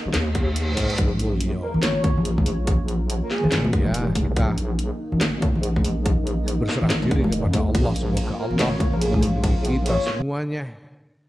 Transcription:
Already playing: analog synth pad A#3 D#4
0.06 wobble bass G#1
0.14 wobble bass D#2, snare, clap, closed hi-hat, reverse cymbal
0.35 kick, closed hi-hat
0.56 closed hi-hat
0.77 kick, open hi-hat
0.90 closed hi-hat
0.98 wobble bass A#1, analog synth pad A#3 F4, kick, closed hi-hat
1.19 closed hi-hat
1.41 closed hi-hat
1.62 soft synth lead A#4
1.74 wobble bass G#1, low conga
1.83 soft synth lead C#5, snare, clap, closed hi-hat, high conga
2.04 kick, closed hi-hat, high conga
2.17 wobble bass A#1, low conga
2.25 closed hi-hat
2.38 kick, high conga, low conga
2.46 open hi-hat
2.67 kick, closed hi-hat
2.88 closed hi-hat
3.10 closed hi-hat
3.23 soft synth lead A#4
3.31 soft synth lead G#4, snare
3.44 wobble bass G#1, low conga
3.52 snare, clap, closed hi-hat
3.65 high conga
3.73 wobble bass F1, kick, closed hi-hat
3.86 low conga
3.94 closed hi-hat
4.07 low conga
4.15 kick, open hi-hat, high conga
4.29 wobble bass A#1
4.36 wobble bass A#1, analog synth pad D#4, kick, closed hi-hat
4.58 closed hi-hat
4.79 closed hi-hat
5.12 wobble bass G#1, low conga
5.21 snare, clap, closed hi-hat, high conga
5.42 kick, closed hi-hat, high conga
5.55 wobble bass A#1, low conga
5.63 closed hi-hat
5.76 kick, high conga, low conga
5.84 open hi-hat
6.06 kick, closed hi-hat
6.27 closed hi-hat
6.48 closed hi-hat
6.69 snare
6.81 wobble bass G#1, low conga
6.90 snare, clap, closed hi-hat
7.02 high conga
7.11 wobble bass F1, kick, closed hi-hat
7.24 high conga, low conga
7.32 closed hi-hat
7.45 wobble bass F2, low conga
7.53 kick, open hi-hat, high conga
7.66 wobble bass A#1
7.75 wobble bass A#1, analog synth pad F4, kick, closed hi-hat, ride
7.96 closed hi-hat
8.17 closed hi-hat, ride
8.38 soft synth lead A#4
8.51 wobble bass G#1, low conga
8.59 soft synth lead C#5, snare, clap, closed hi-hat, ride, high conga
8.80 kick, closed hi-hat, high conga
8.93 wobble bass A#1, soft synth lead A#4, low conga
9.01 soft synth lead G#4, closed hi-hat, ride
9.14 soft synth lead G#4, kick, high conga, low conga
9.23 open hi-hat
9.44 kick, closed hi-hat, ride
9.65 closed hi-hat
9.86 soft synth lead C#5, closed hi-hat, ride
10.07 snare

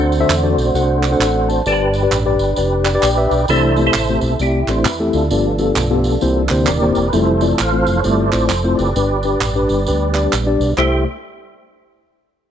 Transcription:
Already playing: fingered electric bass D2, tine electric piano D3 D4 F#4 A4 C5 F#5, tonewheel organ A3 C4 D4 F#4 C5
0.12 tambourine
0.20 tine electric piano D4 F#4 A4 C5 E5
0.29 fingered electric bass E2, clap, tambourine
0.43 tine electric piano D4 F#4 A4 C5 D5
0.57 fingered electric bass B1, tambourine
0.74 fingered electric bass C2, tine electric piano D4 F#4 A4 C5 F#5, tambourine
1.03 clap, tambourine
1.12 tine electric piano D4 F#4 A4 C5 F#5
1.20 fingered electric bass A1, tine electric piano A4 F#5, clap, tambourine
1.49 tine electric piano C5 A5, tambourine
1.66 fingered electric bass G1, tine electric piano G2 G4 B4 D5, tonewheel organ D4 G4 A4, tambourine
1.72 tonewheel organ B4
1.93 tambourine
2.03 tine electric piano G4 B4 D5
2.11 fingered electric bass A1, clap, tambourine
2.26 tine electric piano G4 B4 D5
2.39 fingered electric bass G1, tambourine
2.56 fingered electric bass F1, tine electric piano G4 B4 D5, tambourine
2.85 tine electric piano D5, clap, tambourine
2.95 tine electric piano G4 B4 D5
3.03 fingered electric bass A#1, tonewheel organ G4 B4 D5, tine electric piano G5, clap, tambourine
3.17 tine electric piano G4 B4 E5
3.31 fingered electric bass B1, tine electric piano G5, tambourine
3.48 fingered electric bass C2, tine electric piano C3 A3 C4 E4 G4 C5, tonewheel organ E3 A3 D4 E4 A4 C5, tambourine
3.76 tine electric piano A3 C4 E4 G4 A4, tambourine
3.87 tonewheel organ E4 A4 C5
3.94 fingered electric bass A1, clap, tambourine
4.09 tine electric piano A3 C4 E4 G4 C5
4.21 fingered electric bass B1, tonewheel organ A4, tambourine
4.39 fingered electric bass C2, tine electric piano A3 C4 E4 G4 D5, tonewheel organ E4 G4, tambourine
4.67 fingered electric bass A1, tonewheel organ E3 A3 D4 C5, tine electric piano A3 C4 E4 G4 C5, clap, tambourine
4.85 fingered electric bass E2, tonewheel organ B4, clap, tambourine
5.00 tine electric piano A3 C4 E4 G4 A4
5.13 fingered electric bass D2, tonewheel organ D4 F4 A4, tambourine
5.31 fingered electric bass G1, tine electric piano G2 B3 D4 F4 G4 D5, tonewheel organ F3 A3 B3, tambourine
5.58 tine electric piano B3 D4 F4 G4 A4, tambourine
5.76 fingered electric bass B1, clap, tambourine
5.91 tine electric piano B3 D4 F4 G4 A4
6.04 tambourine
6.21 fingered electric bass C2, tine electric piano C3 A#3 C4 E4 G4 C5, tonewheel organ E3 A#3 D4, tambourine
6.49 fingered electric bass D2, tine electric piano A#3 C4 E4 G4 C5, clap, tambourine
6.67 fingered electric bass D#1, tonewheel organ G4 A#4 D5, clap, tambourine
6.82 tine electric piano A#3 C4 E4 G4 C5
6.95 fingered electric bass E1, tambourine
7.08 tonewheel organ B4
7.13 fingered electric bass F1, tonewheel organ E3 G3 A3 E4 A4 C5, tine electric piano A3 C4 E4 F4 C5, tambourine
7.41 tine electric piano A3 C4 E4 F4 D5, tambourine
7.48 tonewheel organ C5
7.59 fingered electric bass A1, tonewheel organ A4 C5 F5, clap, tambourine
7.73 tine electric piano A3 C4 E4 F4 C5
7.87 fingered electric bass F1, tambourine
8.00 tonewheel organ C#5
8.04 fingered electric bass G1, tonewheel organ G3 A3 E4 A4 D5, tine electric piano A3 C4 E4 F4 C5, tambourine
8.32 fingered electric bass A1, tine electric piano A3 C4 E4 F4 C5, clap, tambourine
8.47 fingered electric bass F1, tonewheel organ C5, clap, tambourine
8.64 tine electric piano A3 C4 E4 F4 C5
8.75 fingered electric bass F#1, tonewheel organ G4 B4 D5, tambourine
8.96 fingered electric bass G1, tine electric piano G2 D4 G4 B4, tambourine
9.23 tine electric piano D4 G4 B4, tambourine
9.41 fingered electric bass A1, clap, tambourine
9.56 tine electric piano D4 G4 B4
9.68 fingered electric bass G1, tonewheel organ G3 B3 D4, tambourine
9.87 fingered electric bass D2, tine electric piano D4 G4 B4, tambourine
10.14 tine electric piano D4 G4 D5, clap, tambourine
10.33 fingered electric bass A#1, clap, tambourine
10.47 tine electric piano D4 G4 D5
10.60 fingered electric bass B1, tambourine
10.77 fingered electric bass C2, tine electric piano C2 A3 E4 G4 C5, tonewheel organ A3 E4 G4 C5, clap

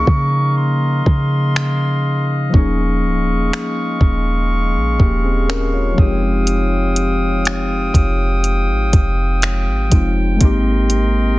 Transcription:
Already playing: synth keys F3 A#3 C#4 D#4 G#4, woodwind section A#4 D#5 F5 C#6
0.07 808-style bass C#3, kick
0.57 woodwind section C6
1.06 808-style bass C#3, kick
1.56 finger snap
2.50 synth keys F3 A#3
2.54 808-style bass D#1, woodwind section G#3 C#6, synth keys C#4 D#4, kick
2.58 synth keys G#4
3.04 808-style bass C#1
3.28 808-style bass D#1
3.53 finger snap
4.01 808-style bass D#1, kick
4.75 808-style bass A#1
5.00 808-style bass D#1, synth keys A#3 G4, kick
5.24 synth keys C4 G#4
5.49 synth keys C#4 A#4, finger snap
5.74 synth keys F4 C#5
5.94 synth keys F3 G#3
5.98 808-style bass F1, synth keys C4 D#4, woodwind section G5 D#6, kick
6.02 synth keys G4
6.47 closed hi-hat
6.96 closed hi-hat
7.45 finger snap, closed hi-hat
7.94 808-style bass F1, kick, closed hi-hat
8.44 closed hi-hat
8.69 808-style bass G#1
8.93 808-style bass F1, kick, closed hi-hat
9.42 finger snap, closed hi-hat
9.68 808-style bass G#1
9.89 808-style bass F1, synth keys F3 G#3 C4 D#4, kick, closed hi-hat
9.94 synth keys F4
10.36 synth keys G#3 A#3
10.41 808-style bass G#1, synth keys C4 D#4, woodwind section A#4 D#5 C6, kick, closed hi-hat
10.45 synth keys G4
10.90 closed hi-hat

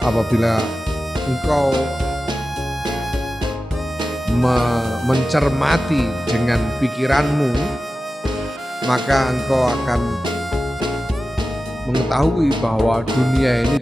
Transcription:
0.01 fingered electric bass D#2, tonewheel organ D#3 G3 A#3 D#4, upright piano D#4 G4 A#4 D#5, harmonica D#5, kick, snare, closed hi-hat
0.30 fingered electric bass F2, upright piano D#4 G4 A#4 D#5, harmonica D#5, closed hi-hat
0.58 upright piano D#4 G4 A#4 D#5, clean electric guitar D#4 G4 A#4 D#5, snare, closed hi-hat
0.86 fingered electric bass D#2, upright piano D#4 G4 A#4 D#5, kick, snare, closed hi-hat
1.15 fingered electric bass F2, tonewheel organ F3 A3 C4 F4, upright piano C4 F4 A4 C5, harmonica F5, kick, snare, closed hi-hat
1.43 fingered electric bass F2, upright piano C4 F4 A4 C5, kick, closed hi-hat
1.71 fingered electric bass D#2, upright piano C4 F4 A4 C5, clean electric guitar F4 A4 C5 F5, harmonica F5, snare, closed hi-hat
1.99 fingered electric bass C#2, tonewheel organ G#3 C#4 F4, upright piano C#4 F4 G#4 C#5, clean electric guitar F4 G#4 C#5 F5, kick, closed hi-hat
2.28 fingered electric bass C#2, harmonica G#5, snare, closed hi-hat
2.56 fingered electric bass C2, upright piano C#4 F4 G#4 C#5, closed hi-hat
2.85 fingered electric bass A#1, upright piano C#4 F4 G#4 C#5, clean electric guitar F4 G#4 C#5 F5, snare, closed hi-hat
3.13 fingered electric bass G#1, upright piano C#4 F4 G#4 C#5, kick, snare, closed hi-hat
3.41 fingered electric bass G#1, tonewheel organ D#3 C4 D#4, upright piano C4 D#4 G#4 C5, kick, snare, closed hi-hat
3.71 fingered electric bass D#2, upright piano C4 D#4 G#4 C5, harmonica D#5, kick, closed hi-hat
3.99 upright piano C4 D#4 G#4 C5, clean electric guitar D#4 G#4 C5 D#5, snare, closed hi-hat
4.27 fingered electric bass E2, upright piano C4 D#4 G#4 C5, clean electric guitar D#4 G#4 C5 D#5, kick, closed hi-hat
4.42 harmonica G5, closed hi-hat
4.54 fingered electric bass D#2, tonewheel organ D#3 G3 A#3, upright piano A#3 D#4 G4 A#4, harmonica G5, kick, snare, closed hi-hat
4.84 fingered electric bass F2, upright piano A#3 D#4 G4 C5, closed hi-hat
4.99 closed hi-hat
5.12 upright piano A#3 D#4 G4 A#4, clean electric guitar D#4 G4 A#4 D#5, harmonica D#5, snare, closed hi-hat
5.41 fingered electric bass D#2, upright piano A#3 D#4 G4 A#4, kick, snare, closed hi-hat
5.69 fingered electric bass F2, tonewheel organ F3 A3 C4 F4, upright piano A3 C4 F4 A4, kick, snare, closed hi-hat
5.97 fingered electric bass F2, upright piano A3 C4 F4 C5, kick, closed hi-hat
6.26 fingered electric bass D#2, upright piano A3 C4 F4 A4, clean electric guitar F4 A4 C5 F5, snare, closed hi-hat
6.53 fingered electric bass C#2, tonewheel organ G#3 C#4, upright piano G#3 C#4 F4 G#4, clean electric guitar F4 G#4 C#5, kick, closed hi-hat
6.57 clean electric guitar F5
7.11 fingered electric bass C#2, upright piano G#3 C#4 F4 G#4, clean electric guitar F4 G#4 C#5 F5, kick, snare, crash
7.54 fingered electric bass C#2, upright piano G#3 C#4 F4 G#4, clean electric guitar F4 G#4 C#5 F5, kick, snare
7.95 tonewheel organ D#3 G#3 C4 D#4
8.24 fingered electric bass G#1, upright piano G#3 C4 D#4 G#4, clean electric guitar D#4 G#4 C5 D#5, kick, snare, crash
8.52 tonewheel organ F3 C#4 F4
8.57 harmonica F5
8.82 snare
8.96 snare
9.09 fingered electric bass C#2, tonewheel organ F3 G#3 C#4 F4, upright piano G#3 C#4 F4 G#4, kick, snare, closed hi-hat
9.13 harmonica D#5
9.38 upright piano G#3 C#4 F4 G#4, closed hi-hat
9.53 fingered electric bass D#2
9.66 fingered electric bass C#2, upright piano G#3 C#4 F4 G4, clean electric guitar C#4 F4 G#4 C#5, snare, closed hi-hat
9.71 harmonica C#5
9.95 upright piano G#3 C#4 F4 G#4, kick, closed hi-hat
10.10 fingered electric bass F2
10.24 upright piano G#3 C#4 F4 G#4, harmonica F5, snare, closed hi-hat
10.51 fingered electric bass C#2, upright piano G#3 C#4 F4 G#4, kick, closed hi-hat
10.80 fingered electric bass A#1, upright piano G#3 C#4 F4 G#4, clean electric guitar C#4 F4 G#4 C#5, harmonica F5, snare, closed hi-hat
11.09 fingered electric bass A1, upright piano G#3 C#4 F4 G4, harmonica D#5, kick, closed hi-hat
11.37 fingered electric bass G#1, tonewheel organ D#3 A#3 D#4, upright piano G#3 A#3 D#4 G#4, kick, snare, closed hi-hat
11.65 upright piano G#3 A#3 D#4 G#4, closed hi-hat
11.79 fingered electric bass G#1
11.93 fingered electric bass A#1, upright piano G#3 A#3 D#4 G#4, clean electric guitar D#4 G#4 A#4 D#5, snare, closed hi-hat
12.23 upright piano G#3 A#3 D#4 G#4, kick, closed hi-hat
12.36 fingered electric bass G#1
12.51 upright piano G#3 A#3 D#4 G#4, snare, closed hi-hat
12.79 fingered electric bass G1, upright piano G#3 A#3 D#4 G#4, kick, closed hi-hat
12.94 closed hi-hat
13.07 upright piano G#3 A#3 D#4 G#4, clean electric guitar D#4 G#4 A#4 D#5, harmonica F5, snare, closed hi-hat
13.35 fingered electric bass B1, upright piano G#3 A#3 D#4 G#4, kick, closed hi-hat
13.64 fingered electric bass A#1, tonewheel organ F3 A#3 C4 F4, upright piano A#3 C4 F4 A#4, harmonica D#5, kick, snare, closed hi-hat

